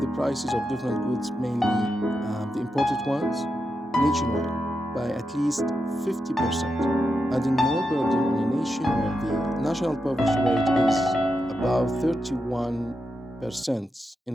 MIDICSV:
0, 0, Header, 1, 2, 480
1, 0, Start_track
1, 0, Tempo, 767263
1, 1030, Time_signature, 6, 3, 24, 8
1, 2479, Tempo, 808625
1, 4879, Tempo, 864553
1, 5839, Tempo, 924499
1, 6319, Tempo, 998336
1, 7749, End_track
2, 0, Start_track
2, 0, Title_t, "Grand piano"
2, 0, Program_c, 0, 0
2, 0, Control_c, 0, 64, 127
2, 0, Note_on_c, 0, 40, 54
2, 0, Note_on_c, 0, 56, 35
2, 0, Note_on_c, 0, 59, 35
2, 0, Note_on_c, 0, 63, 41
2, 0, Note_on_c, 0, 82, 73
2, 302, Note_on_c, 0, 80, 79
2, 310, Note_off_c, 0, 82, 0
2, 528, Note_off_c, 0, 56, 0
2, 529, Note_off_c, 0, 59, 0
2, 530, Note_off_c, 0, 63, 0
2, 553, Note_on_c, 0, 56, 42
2, 557, Note_on_c, 0, 59, 42
2, 562, Note_on_c, 0, 63, 46
2, 1004, Note_off_c, 0, 56, 0
2, 1006, Note_off_c, 0, 59, 0
2, 1008, Note_off_c, 0, 63, 0
2, 1012, Note_on_c, 0, 78, 83
2, 1023, Note_off_c, 0, 80, 0
2, 1023, Note_on_c, 0, 44, 56
2, 1039, Control_c, 0, 64, 0
2, 1044, Note_off_c, 0, 40, 0
2, 1136, Control_c, 0, 64, 127
2, 1259, Note_off_c, 0, 44, 0
2, 1263, Note_on_c, 0, 56, 40
2, 1269, Note_on_c, 0, 64, 42
2, 1271, Note_on_c, 0, 59, 41
2, 1740, Note_on_c, 0, 80, 95
2, 1751, Note_off_c, 0, 78, 0
2, 1974, Note_off_c, 0, 56, 0
2, 1977, Note_off_c, 0, 64, 0
2, 1978, Note_off_c, 0, 59, 0
2, 2008, Note_on_c, 0, 56, 49
2, 2008, Note_on_c, 0, 59, 42
2, 2013, Note_on_c, 0, 64, 54
2, 2458, Note_off_c, 0, 56, 0
2, 2459, Note_off_c, 0, 59, 0
2, 2461, Note_off_c, 0, 64, 0
2, 2465, Note_on_c, 0, 83, 102
2, 2471, Note_off_c, 0, 80, 0
2, 2477, Note_on_c, 0, 40, 59
2, 2490, Control_c, 0, 64, 0
2, 2573, Control_c, 0, 64, 127
2, 2700, Note_on_c, 0, 56, 46
2, 2703, Note_off_c, 0, 40, 0
2, 2705, Note_on_c, 0, 59, 45
2, 2705, Note_on_c, 0, 64, 46
2, 3407, Note_off_c, 0, 56, 0
2, 3410, Note_off_c, 0, 59, 0
2, 3410, Note_off_c, 0, 64, 0
2, 3438, Note_on_c, 0, 56, 49
2, 3438, Note_on_c, 0, 59, 49
2, 3443, Note_on_c, 0, 64, 56
2, 3895, Note_off_c, 0, 56, 0
2, 3895, Note_off_c, 0, 59, 0
2, 3897, Note_off_c, 0, 64, 0
2, 3909, Note_on_c, 0, 81, 94
2, 3911, Note_off_c, 0, 83, 0
2, 3918, Note_on_c, 0, 40, 65
2, 3929, Control_c, 0, 64, 0
2, 4034, Control_c, 0, 64, 127
2, 4151, Note_off_c, 0, 40, 0
2, 4158, Note_on_c, 0, 58, 45
2, 4159, Note_on_c, 0, 55, 52
2, 4159, Note_on_c, 0, 61, 52
2, 4620, Note_off_c, 0, 81, 0
2, 4629, Note_on_c, 0, 81, 110
2, 4857, Note_off_c, 0, 55, 0
2, 4857, Note_off_c, 0, 58, 0
2, 4857, Note_off_c, 0, 61, 0
2, 4885, Note_on_c, 0, 55, 53
2, 4887, Note_on_c, 0, 58, 47
2, 4888, Note_on_c, 0, 61, 55
2, 5334, Note_off_c, 0, 55, 0
2, 5335, Note_off_c, 0, 58, 0
2, 5335, Note_off_c, 0, 61, 0
2, 5344, Note_on_c, 0, 80, 79
2, 5349, Note_off_c, 0, 81, 0
2, 5355, Note_on_c, 0, 32, 66
2, 5367, Control_c, 0, 64, 0
2, 5456, Control_c, 0, 64, 127
2, 5590, Note_off_c, 0, 32, 0
2, 5594, Note_on_c, 0, 56, 44
2, 5595, Note_on_c, 0, 59, 43
2, 5599, Note_on_c, 0, 64, 52
2, 6053, Note_off_c, 0, 56, 0
2, 6053, Note_off_c, 0, 59, 0
2, 6055, Note_off_c, 0, 64, 0
2, 6071, Note_off_c, 0, 80, 0
2, 6073, Note_on_c, 0, 76, 78
2, 6075, Note_on_c, 0, 33, 55
2, 6087, Control_c, 0, 64, 0
2, 6121, Note_on_c, 0, 78, 74
2, 6124, Note_off_c, 0, 76, 0
2, 6167, Note_on_c, 0, 76, 71
2, 6173, Note_off_c, 0, 78, 0
2, 6198, Control_c, 0, 64, 127
2, 6216, Note_on_c, 0, 78, 76
2, 6221, Note_off_c, 0, 76, 0
2, 6271, Note_off_c, 0, 78, 0
2, 6271, Note_on_c, 0, 76, 76
2, 6312, Note_off_c, 0, 33, 0
2, 6321, Note_on_c, 0, 54, 46
2, 6324, Note_off_c, 0, 76, 0
2, 6324, Note_on_c, 0, 61, 46
2, 6324, Note_on_c, 0, 78, 77
2, 6327, Note_on_c, 0, 66, 47
2, 6368, Note_on_c, 0, 76, 78
2, 6372, Note_off_c, 0, 78, 0
2, 6418, Note_off_c, 0, 76, 0
2, 6425, Note_on_c, 0, 78, 79
2, 6466, Note_on_c, 0, 76, 71
2, 6471, Note_off_c, 0, 78, 0
2, 6513, Note_on_c, 0, 78, 72
2, 6515, Note_off_c, 0, 76, 0
2, 6553, Note_on_c, 0, 76, 76
2, 6563, Note_off_c, 0, 78, 0
2, 6762, Note_off_c, 0, 54, 0
2, 6764, Note_on_c, 0, 35, 46
2, 6770, Note_on_c, 0, 54, 42
2, 6775, Note_off_c, 0, 66, 0
2, 6776, Note_off_c, 0, 61, 0
2, 6776, Note_on_c, 0, 59, 41
2, 6780, Note_on_c, 0, 75, 53
2, 6782, Note_on_c, 0, 66, 39
2, 6787, Note_off_c, 0, 76, 0
2, 6802, Control_c, 0, 64, 0
2, 6923, Control_c, 0, 64, 127
2, 7749, Note_off_c, 0, 35, 0
2, 7749, Note_off_c, 0, 54, 0
2, 7749, Note_off_c, 0, 59, 0
2, 7749, Note_off_c, 0, 66, 0
2, 7749, Note_off_c, 0, 75, 0
2, 7749, End_track
0, 0, End_of_file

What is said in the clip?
the prices of different goods, mainly uh, the imported ones, nationwide by at least 50% adding more burden on a nation where the national poverty rate is about 31% in